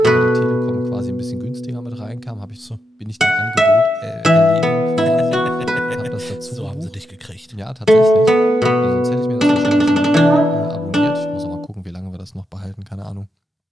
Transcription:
0.00 1.92 A4 medium
0.00 0.37 E5 medium
0.05 2.16 B2 soft
0.05 2.12 B4 medium
3.21 4.81 F#5 medium
3.57 4.25 E5 medium
4.25 6.39 E3 medium
4.25 7.83 E5 medium
4.63 6.05 B3 soft
4.98 6.41 E4 soft
5.33 6.77 F#4 soft
5.68 7.13 B4 soft
7.87 8.33 A3 medium
8.27 8.65 B3 medium
8.62 10.16 B2 soft
8.62 11.68 B3 medium
9.41 9.49 D4 medium
9.49 9.55 D4 soft
9.56 9.64 D4 soft
9.65 9.71 D4 soft
9.71 9.80 D4 soft
9.80 9.87 D4 soft
9.87 9.96 D4 soft
9.96 10.04 D4 soft
10.04 10.17 D4 soft
10.14 11.68 E3 soft
10.14 10.39 D4 medium
10.39 11.68 E4 medium
10.94 11.68 D4 medium

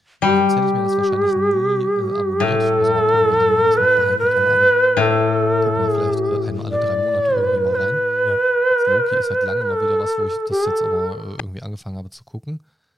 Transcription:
0.22 3.57 G3 soft
0.22 2.45 G4 medium
2.40 4.95 A2 soft
2.40 3.79 A4 medium
3.77 4.18 B4 medium
4.19 5.03 B4 medium
4.97 8.23 A2 soft
5.01 5.88 A4 medium
5.88 6.09 G#4 medium
6.09 6.42 G4 medium
6.71 7.38 D5 medium
7.38 7.75 B4 medium
7.75 9.63 B4 medium
9.61 10.50 A4 medium
10.50 10.68 G4 medium
10.68 11.10 A4 medium

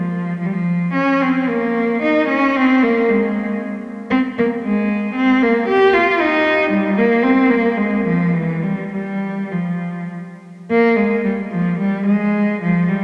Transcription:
0.00 0.38 F3 medium
0.39 0.45 F3 medium
0.46 0.53 G3 medium
0.53 0.94 F3 medium
0.93 1.20 C#4 medium
1.22 1.48 C4 medium
1.49 2.02 A#3 medium
2.02 2.28 D#4 medium
2.28 2.55 C#4 medium
2.56 2.82 C4 medium
2.83 3.09 A#3 medium
3.09 3.61 G#3 medium
4.10 4.18 C4 medium
4.38 4.46 A#3 medium
4.63 5.14 G#3 medium
5.15 5.41 C4 medium
5.42 5.68 A#3 medium
5.68 5.93 G4 medium
5.93 6.19 F4 medium
6.20 6.72 D#4 medium
6.71 6.97 G3 medium
6.98 7.25 A#3 medium
7.22 7.50 C4 medium
7.50 7.78 A#3 medium
7.77 8.05 G#3 medium
8.05 8.33 F3 medium
8.33 8.63 E3 medium
8.62 8.90 G3 medium
8.91 9.50 G3 medium
9.51 10.10 F3 medium
10.70 10.96 A#3 medium
10.96 11.24 G#3 medium
11.24 11.32 G3 medium
11.51 11.78 F3 medium
11.79 12.06 G3 medium
12.06 12.60 G#3 medium
12.62 12.88 F3 medium
12.88 13.03 G3 medium

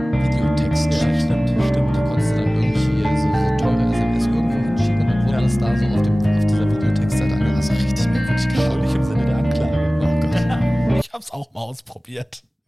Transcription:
0.00 1.58 C3 medium
0.00 0.41 D#3 medium
0.00 1.00 A#3 medium
0.00 1.54 C4 medium
0.00 0.13 D4 medium
0.00 1.55 D#4 medium
0.00 1.55 A#4 medium
0.00 1.56 D5 medium
0.13 0.37 C2 medium
0.13 0.71 D4 medium
0.42 0.66 D2 medium
0.42 1.65 D#3 medium
0.71 0.95 D#2 medium
0.71 1.30 D4 medium
1.00 1.24 D#2 medium
1.00 1.66 A#3 medium
1.30 1.53 B1 medium
1.30 1.60 D4 medium
1.56 2.05 C2 medium
1.56 3.70 C3 medium
1.56 3.58 A3 medium
1.56 2.46 D4 medium
1.56 3.59 D#4 medium
1.56 3.59 G4 medium
1.61 3.60 D5 medium
1.88 2.74 D#3 medium
2.17 2.40 A1 medium
2.17 3.32 A3 medium
2.46 2.69 A1 medium
2.46 2.62 C4 medium
2.62 3.03 D4 medium
2.75 2.99 C2 medium
2.75 3.69 D#3 medium
3.04 3.28 D2 medium
3.04 3.92 D4 medium
3.04 3.32 A5 medium
3.33 3.57 C2 medium
3.33 3.69 A3 medium
3.33 3.61 G5 medium
3.60 4.49 A#1 medium
3.60 3.91 A#2 medium
3.60 5.90 A#3 medium
3.60 5.91 D4 medium
3.60 5.92 G#4 medium
3.60 3.90 F5 medium
3.65 5.93 C5 medium
3.92 5.95 A#2 medium
3.92 4.78 F4 medium
4.21 5.08 G#3 medium
4.49 4.73 G#1 medium
4.49 5.66 C4 medium
4.79 5.02 G#1 medium
4.79 5.36 F4 medium
5.08 5.31 A#1 medium
5.08 6.53 G#3 medium
5.37 5.61 C2 medium
5.37 6.02 F4 medium
5.66 5.90 C2 medium
5.66 5.82 A#3 medium
5.82 6.02 C4 soft
5.93 6.19 G#1 medium
5.93 6.23 G#2 medium
5.93 8.23 G#3 medium
5.93 8.24 D#4 medium
5.93 8.25 G4 medium
5.98 8.25 C5 medium
6.24 6.71 G#1 medium
6.24 8.57 G#2 medium
6.24 7.12 D#4 medium
6.53 7.40 G3 medium
6.83 7.06 G#1 medium
6.83 7.98 C4 medium
7.12 7.35 C2 medium
7.12 7.70 D#4 medium
7.41 7.64 D2 medium
7.41 8.86 G3 medium
7.70 7.93 C2 medium
7.70 8.28 D#4 medium
7.98 8.23 A#1 medium
7.98 8.15 A#3 medium
8.15 8.64 C4 soft
8.28 8.52 B1 medium
8.28 8.57 D#4 medium
8.54 9.04 C2 medium
8.54 10.89 C3 medium
8.54 10.85 C4 medium
8.54 9.44 D4 medium
8.54 10.86 D#4 medium
8.54 10.86 A#4 medium
8.59 10.87 D5 medium
8.86 9.73 D#3 soft
9.15 9.45 C2 medium
9.15 10.31 A#3 medium
9.44 9.68 D2 medium
9.44 10.02 D4 medium
9.73 9.97 D#2 medium
9.73 10.96 D#3 medium
10.03 10.26 D#2 medium
10.03 10.61 D4 medium
10.32 10.55 A#1 medium
10.32 10.97 A#3 medium
10.61 10.84 B1 medium
10.61 10.91 D4 medium
10.87 11.02 C2 medium
10.87 11.02 C3 medium
10.87 11.02 A3 medium
10.87 11.02 D4 medium
10.87 11.02 D#4 medium
10.87 11.02 G4 medium
10.92 10.98 C#5 medium

